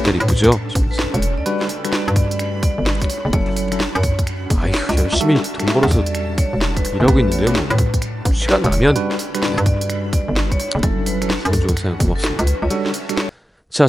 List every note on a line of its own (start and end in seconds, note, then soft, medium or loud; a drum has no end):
0.00 0.14 A1 loud
0.00 0.28 G3 medium
0.00 1.46 C#4 medium
0.00 2.13 A4 medium
0.00 1.45 G5 medium
0.00 0.35 A5 medium
0.05 snare loud
0.20 0.72 A2 loud
0.20 0.41 B4 loud
0.20 closed hi-hat soft
0.28 kick loud
0.28 open hi-hat loud
0.44 3.94 B5 medium
0.44 kick medium
0.44 closed hi-hat medium
0.52 finger snap soft
0.52 closed hi-hat medium
0.75 1.07 A1 medium
0.75 kick loud
0.75 open hi-hat loud
0.91 1.02 B4 medium
0.99 snare loud
1.14 1.39 E1 loud
1.14 1.25 C#5 medium
1.14 closed hi-hat medium
1.22 open hi-hat loud
1.38 1.43 E2 medium
1.38 1.58 D5 medium
1.45 1.65 G3 loud
1.45 3.10 D4 medium
1.45 1.65 D4 medium
1.45 1.65 F#4 medium
1.45 1.65 B4 loud
1.45 closed hi-hat medium
1.59 3.10 G3 medium
1.59 snare medium
1.69 open hi-hat loud
1.85 3.09 G3 medium
1.85 3.09 D4 medium
1.85 3.09 F#4 medium
1.85 3.09 B4 medium
1.85 finger snap soft
1.85 closed hi-hat medium
1.93 2.10 D5 medium
1.93 3.97 F#5 medium
1.93 snare loud
2.08 2.64 G2 loud
2.08 closed hi-hat soft
2.16 2.46 D5 loud
2.16 kick loud
2.16 open hi-hat loud
2.31 closed hi-hat medium
2.39 finger snap soft
2.39 closed hi-hat medium
2.63 2.74 D2 medium
2.63 2.85 D5 medium
2.63 kick loud
2.63 open hi-hat loud
2.78 3.06 G1 medium
2.86 snare loud
3.02 3.22 C#5 medium
3.02 kick medium
3.02 closed hi-hat medium
3.10 5.21 C#4 medium
3.10 open hi-hat loud
3.25 3.31 F#1 loud
3.25 5.20 F#4 medium
3.33 3.88 F#1 loud
3.33 3.68 F#3 medium
3.33 3.68 C#4 medium
3.33 3.68 E4 medium
3.33 3.68 A4 loud
3.33 3.50 C#5 loud
3.33 kick loud
3.33 closed hi-hat medium
3.56 3.78 C#5 medium
3.56 open hi-hat loud
3.72 3.79 F#3 medium
3.72 3.80 C#4 medium
3.72 3.80 E4 medium
3.72 3.80 A4 medium
3.72 finger snap soft
3.72 closed hi-hat medium
3.80 5.97 E5 medium
3.80 snare loud
3.95 4.47 F#2 loud
3.95 4.16 C#5 loud
3.95 closed hi-hat soft
4.03 7.75 A5 medium
4.03 kick loud
4.03 open hi-hat loud
4.19 kick medium
4.19 closed hi-hat medium
4.27 finger snap soft
4.27 closed hi-hat medium
4.50 4.82 F#1 medium
4.50 kick loud
4.50 open hi-hat loud
4.66 4.77 C#5 medium
4.74 snare loud
4.89 5.04 C#2 loud
4.89 5.00 D5 medium
4.89 closed hi-hat medium
4.97 open hi-hat loud
5.13 5.18 C#2 medium
5.13 5.33 E5 medium
5.20 5.40 G3 loud
5.20 7.08 D4 medium
5.20 5.40 D4 medium
5.20 5.40 F#4 medium
5.20 5.40 A4 loud
5.20 closed hi-hat medium
5.36 snare medium
5.43 7.81 G3 medium
5.43 open hi-hat loud
5.50 7.08 F#5 medium
5.59 7.06 G3 medium
5.59 7.06 D4 medium
5.59 7.06 F#4 medium
5.59 7.06 A4 medium
5.59 finger snap soft
5.59 closed hi-hat medium
5.68 5.85 E5 medium
5.68 snare loud
5.83 6.39 E2 loud
5.83 closed hi-hat soft
5.91 6.20 D5 medium
5.91 kick loud
5.91 open hi-hat loud
6.06 closed hi-hat medium
6.15 finger snap soft
6.15 closed hi-hat medium
6.38 6.49 B1 medium
6.38 6.60 C#5 loud
6.38 kick loud
6.38 open hi-hat loud
6.53 6.93 E1 medium
6.61 snare loud
6.77 6.97 B4 medium
6.77 kick medium
6.77 closed hi-hat medium
6.85 open hi-hat loud
7.00 7.06 G1 loud
7.08 7.63 A1 loud
7.08 7.43 A3 medium
7.08 8.96 C#4 medium
7.08 7.43 C#4 medium
7.08 7.43 G4 medium
7.08 7.43 B4 loud
7.08 7.25 B4 loud
7.08 kick loud
7.08 closed hi-hat medium
7.26 8.96 G5 medium
7.32 7.53 C#5 loud
7.32 open hi-hat loud
7.47 7.55 A3 medium
7.47 7.55 C#4 medium
7.47 7.55 G4 medium
7.47 7.55 B4 medium
7.47 finger snap soft
7.47 closed hi-hat medium
7.55 snare loud
7.64 9.61 A4 medium
7.70 8.22 A2 loud
7.70 7.91 B4 medium
7.70 closed hi-hat soft
7.78 kick loud
7.78 open hi-hat loud
7.94 11.27 B5 medium
7.94 kick medium
7.94 closed hi-hat medium
8.02 finger snap soft
8.02 closed hi-hat medium
8.25 8.57 A1 medium
8.25 kick loud
8.25 open hi-hat loud
8.41 8.52 B4 medium
8.49 snare loud
8.64 8.89 E1 loud
8.64 8.75 C#5 medium
8.64 closed hi-hat medium
8.72 open hi-hat loud
8.88 8.93 E2 medium
8.88 9.08 D5 medium
8.96 9.15 G3 loud
8.96 9.15 D4 loud
8.96 10.60 D4 medium
8.96 9.15 F#4 medium
8.96 9.15 B4 loud
8.96 closed hi-hat medium
9.11 10.60 G3 medium
9.11 snare medium
9.19 open hi-hat loud
9.35 10.59 G3 medium
9.35 10.59 D4 medium
9.35 10.59 F#4 medium
9.35 10.59 B4 loud
9.35 finger snap soft
9.35 closed hi-hat medium
9.42 9.59 D5 medium
9.42 snare loud
9.50 11.47 F#5 medium
9.58 10.14 G2 loud
9.58 closed hi-hat soft
9.66 9.96 D5 loud
9.66 kick loud
9.66 open hi-hat loud
9.81 closed hi-hat medium
9.90 finger snap soft
9.90 closed hi-hat medium
10.13 10.24 D2 medium
10.13 10.35 D5 medium
10.13 kick loud
10.13 open hi-hat loud
10.28 10.56 G1 medium
10.36 snare loud
10.52 10.72 C#5 loud
10.52 kick medium
10.52 closed hi-hat medium
10.60 12.71 C#4 medium
10.60 open hi-hat loud
10.75 10.81 F#1 loud
10.82 11.38 F#1 loud
10.82 11.18 F#3 medium
10.82 11.18 C#4 medium
10.82 11.18 E4 medium
10.82 12.71 F#4 medium
10.82 11.18 A4 loud
10.82 11.00 A4 loud
10.82 kick loud
10.82 closed hi-hat medium
11.06 11.28 B4 loud
11.06 open hi-hat loud
11.22 11.30 F#3 medium
11.22 11.30 C#4 medium
11.22 11.30 E4 medium
11.22 11.30 A4 medium
11.22 finger snap soft
11.22 closed hi-hat medium
11.30 snare loud
11.45 11.97 F#2 loud
11.45 11.66 A4 loud
11.45 closed hi-hat soft
11.53 13.29 E5 medium
11.53 13.29 A5 medium
11.53 kick loud
11.53 open hi-hat loud
11.69 kick medium
11.69 closed hi-hat medium
11.77 finger snap soft
11.77 closed hi-hat medium
12.00 12.32 F#1 medium
12.00 kick loud
12.00 open hi-hat loud
12.16 12.27 A4 medium
12.24 snare loud
12.39 12.54 C#2 loud
12.39 12.50 B4 medium
12.39 closed hi-hat medium
12.47 open hi-hat loud
12.62 12.68 C#2 medium
12.62 12.83 C#5 medium
12.70 12.90 G3 loud
12.70 13.29 D4 medium
12.70 12.90 D4 medium
12.70 12.90 F#4 medium
12.70 12.90 A4 loud
12.70 closed hi-hat medium
12.86 snare medium
12.94 13.29 F#5 medium
12.94 open hi-hat loud
13.09 13.29 G3 medium
13.09 13.29 D4 medium
13.09 13.29 F#4 medium
13.09 13.29 A4 medium
13.09 finger snap soft
13.09 closed hi-hat medium
13.17 13.29 C#5 medium
13.17 snare loud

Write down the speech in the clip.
딸 이쁘죠? 하시면서 아이고 열심히 돈 벌어서 일하고 있는데요 뭘 시간 나면 네 기분 좋은 사연 고맙습니다. 자